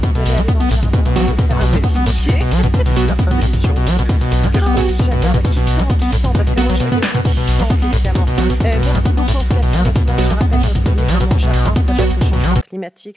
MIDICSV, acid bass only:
0, 0, Header, 1, 2, 480
1, 0, Start_track
1, 0, Tempo, 451128
1, 34, Time_signature, 4, 2, 24, 8
1, 13420, End_track
2, 0, Start_track
2, 0, Title_t, "Acid bass"
2, 0, Program_c, 0, 38
2, 33, Note_on_c, 0, 47, 100
2, 103, Note_off_c, 0, 47, 0
2, 160, Note_on_c, 0, 47, 77
2, 400, Note_on_c, 0, 59, 101
2, 416, Note_off_c, 0, 47, 0
2, 438, Note_off_c, 0, 59, 0
2, 513, Note_on_c, 0, 59, 109
2, 556, Note_off_c, 0, 59, 0
2, 640, Note_on_c, 0, 59, 105
2, 734, Note_off_c, 0, 59, 0
2, 754, Note_on_c, 0, 45, 78
2, 796, Note_off_c, 0, 45, 0
2, 995, Note_on_c, 0, 47, 100
2, 1064, Note_off_c, 0, 47, 0
2, 1121, Note_on_c, 0, 47, 76
2, 1235, Note_on_c, 0, 54, 84
2, 1251, Note_off_c, 0, 47, 0
2, 1339, Note_off_c, 0, 54, 0
2, 1361, Note_on_c, 0, 47, 102
2, 1398, Note_off_c, 0, 47, 0
2, 1474, Note_on_c, 0, 47, 99
2, 1544, Note_off_c, 0, 47, 0
2, 1601, Note_on_c, 0, 47, 78
2, 1840, Note_on_c, 0, 59, 101
2, 1856, Note_off_c, 0, 47, 0
2, 1878, Note_off_c, 0, 59, 0
2, 1954, Note_on_c, 0, 59, 99
2, 1996, Note_off_c, 0, 59, 0
2, 2080, Note_on_c, 0, 59, 103
2, 2174, Note_off_c, 0, 59, 0
2, 2194, Note_on_c, 0, 45, 77
2, 2236, Note_off_c, 0, 45, 0
2, 2434, Note_on_c, 0, 47, 104
2, 2504, Note_off_c, 0, 47, 0
2, 2562, Note_on_c, 0, 47, 80
2, 2675, Note_on_c, 0, 54, 81
2, 2691, Note_off_c, 0, 47, 0
2, 2779, Note_off_c, 0, 54, 0
2, 2803, Note_on_c, 0, 47, 99
2, 2839, Note_off_c, 0, 47, 0
2, 2915, Note_on_c, 0, 47, 102
2, 2984, Note_off_c, 0, 47, 0
2, 3042, Note_on_c, 0, 47, 76
2, 3282, Note_on_c, 0, 59, 103
2, 3298, Note_off_c, 0, 47, 0
2, 3319, Note_off_c, 0, 59, 0
2, 3395, Note_on_c, 0, 59, 99
2, 3436, Note_off_c, 0, 59, 0
2, 3522, Note_on_c, 0, 59, 108
2, 3615, Note_off_c, 0, 59, 0
2, 3637, Note_on_c, 0, 45, 82
2, 3677, Note_off_c, 0, 45, 0
2, 3876, Note_on_c, 0, 47, 100
2, 3945, Note_off_c, 0, 47, 0
2, 4003, Note_on_c, 0, 47, 81
2, 4116, Note_on_c, 0, 54, 72
2, 4132, Note_off_c, 0, 47, 0
2, 4220, Note_off_c, 0, 54, 0
2, 4243, Note_on_c, 0, 47, 100
2, 4279, Note_off_c, 0, 47, 0
2, 4356, Note_on_c, 0, 47, 102
2, 4425, Note_off_c, 0, 47, 0
2, 4482, Note_on_c, 0, 47, 78
2, 4722, Note_on_c, 0, 59, 101
2, 4738, Note_off_c, 0, 47, 0
2, 4759, Note_off_c, 0, 59, 0
2, 4836, Note_on_c, 0, 59, 102
2, 4877, Note_off_c, 0, 59, 0
2, 4963, Note_on_c, 0, 59, 99
2, 5055, Note_off_c, 0, 59, 0
2, 5077, Note_on_c, 0, 45, 80
2, 5117, Note_off_c, 0, 45, 0
2, 5315, Note_on_c, 0, 47, 101
2, 5384, Note_off_c, 0, 47, 0
2, 5443, Note_on_c, 0, 47, 81
2, 5556, Note_on_c, 0, 54, 81
2, 5572, Note_off_c, 0, 47, 0
2, 5660, Note_off_c, 0, 54, 0
2, 5682, Note_on_c, 0, 47, 109
2, 5719, Note_off_c, 0, 47, 0
2, 5796, Note_on_c, 0, 47, 101
2, 5864, Note_off_c, 0, 47, 0
2, 5922, Note_on_c, 0, 47, 79
2, 6162, Note_on_c, 0, 59, 97
2, 6178, Note_off_c, 0, 47, 0
2, 6199, Note_off_c, 0, 59, 0
2, 6276, Note_on_c, 0, 59, 107
2, 6317, Note_off_c, 0, 59, 0
2, 6403, Note_on_c, 0, 59, 99
2, 6495, Note_off_c, 0, 59, 0
2, 6516, Note_on_c, 0, 45, 75
2, 6557, Note_off_c, 0, 45, 0
2, 6756, Note_on_c, 0, 47, 100
2, 6824, Note_off_c, 0, 47, 0
2, 6882, Note_on_c, 0, 47, 74
2, 6944, Note_off_c, 0, 47, 0
2, 6996, Note_on_c, 0, 59, 82
2, 7037, Note_off_c, 0, 59, 0
2, 7122, Note_on_c, 0, 54, 80
2, 7183, Note_off_c, 0, 54, 0
2, 7235, Note_on_c, 0, 47, 83
2, 7339, Note_off_c, 0, 47, 0
2, 7362, Note_on_c, 0, 59, 104
2, 7424, Note_off_c, 0, 59, 0
2, 7601, Note_on_c, 0, 47, 110
2, 7663, Note_off_c, 0, 47, 0
2, 7715, Note_on_c, 0, 47, 104
2, 7784, Note_off_c, 0, 47, 0
2, 7842, Note_on_c, 0, 47, 80
2, 8081, Note_on_c, 0, 59, 102
2, 8097, Note_off_c, 0, 47, 0
2, 8118, Note_off_c, 0, 59, 0
2, 8195, Note_on_c, 0, 59, 103
2, 8236, Note_off_c, 0, 59, 0
2, 8322, Note_on_c, 0, 59, 106
2, 8415, Note_off_c, 0, 59, 0
2, 8435, Note_on_c, 0, 45, 75
2, 8476, Note_off_c, 0, 45, 0
2, 8674, Note_on_c, 0, 47, 101
2, 8744, Note_off_c, 0, 47, 0
2, 8800, Note_on_c, 0, 47, 74
2, 8914, Note_on_c, 0, 54, 82
2, 8930, Note_off_c, 0, 47, 0
2, 9018, Note_off_c, 0, 54, 0
2, 9040, Note_on_c, 0, 47, 108
2, 9078, Note_off_c, 0, 47, 0
2, 9153, Note_on_c, 0, 47, 97
2, 9223, Note_off_c, 0, 47, 0
2, 9281, Note_on_c, 0, 47, 83
2, 9521, Note_on_c, 0, 59, 108
2, 9537, Note_off_c, 0, 47, 0
2, 9558, Note_off_c, 0, 59, 0
2, 9634, Note_on_c, 0, 59, 102
2, 9676, Note_off_c, 0, 59, 0
2, 9760, Note_on_c, 0, 59, 102
2, 9854, Note_off_c, 0, 59, 0
2, 9875, Note_on_c, 0, 45, 72
2, 9916, Note_off_c, 0, 45, 0
2, 10114, Note_on_c, 0, 47, 106
2, 10184, Note_off_c, 0, 47, 0
2, 10242, Note_on_c, 0, 47, 79
2, 10354, Note_on_c, 0, 54, 76
2, 10370, Note_off_c, 0, 47, 0
2, 10458, Note_off_c, 0, 54, 0
2, 10482, Note_on_c, 0, 47, 98
2, 10518, Note_off_c, 0, 47, 0
2, 10594, Note_on_c, 0, 47, 100
2, 10664, Note_off_c, 0, 47, 0
2, 10720, Note_on_c, 0, 47, 78
2, 10960, Note_on_c, 0, 59, 107
2, 10975, Note_off_c, 0, 47, 0
2, 10997, Note_off_c, 0, 59, 0
2, 11073, Note_on_c, 0, 59, 105
2, 11115, Note_off_c, 0, 59, 0
2, 11199, Note_on_c, 0, 59, 105
2, 11294, Note_off_c, 0, 59, 0
2, 11314, Note_on_c, 0, 45, 79
2, 11356, Note_off_c, 0, 45, 0
2, 11553, Note_on_c, 0, 47, 103
2, 11623, Note_off_c, 0, 47, 0
2, 11680, Note_on_c, 0, 47, 77
2, 11793, Note_on_c, 0, 54, 72
2, 11809, Note_off_c, 0, 47, 0
2, 11898, Note_off_c, 0, 54, 0
2, 11920, Note_on_c, 0, 47, 102
2, 11957, Note_off_c, 0, 47, 0
2, 12032, Note_on_c, 0, 47, 104
2, 12103, Note_off_c, 0, 47, 0
2, 12159, Note_on_c, 0, 47, 76
2, 12400, Note_on_c, 0, 59, 101
2, 12416, Note_off_c, 0, 47, 0
2, 12438, Note_off_c, 0, 59, 0
2, 12512, Note_on_c, 0, 59, 101
2, 12555, Note_off_c, 0, 59, 0
2, 12640, Note_on_c, 0, 59, 101
2, 12734, Note_off_c, 0, 59, 0
2, 12752, Note_on_c, 0, 45, 80
2, 12795, Note_off_c, 0, 45, 0
2, 12993, Note_on_c, 0, 47, 100
2, 13063, Note_off_c, 0, 47, 0
2, 13120, Note_on_c, 0, 47, 80
2, 13233, Note_on_c, 0, 54, 80
2, 13249, Note_off_c, 0, 47, 0
2, 13338, Note_off_c, 0, 54, 0
2, 13360, Note_on_c, 0, 47, 105
2, 13398, Note_off_c, 0, 47, 0
2, 13420, End_track
0, 0, End_of_file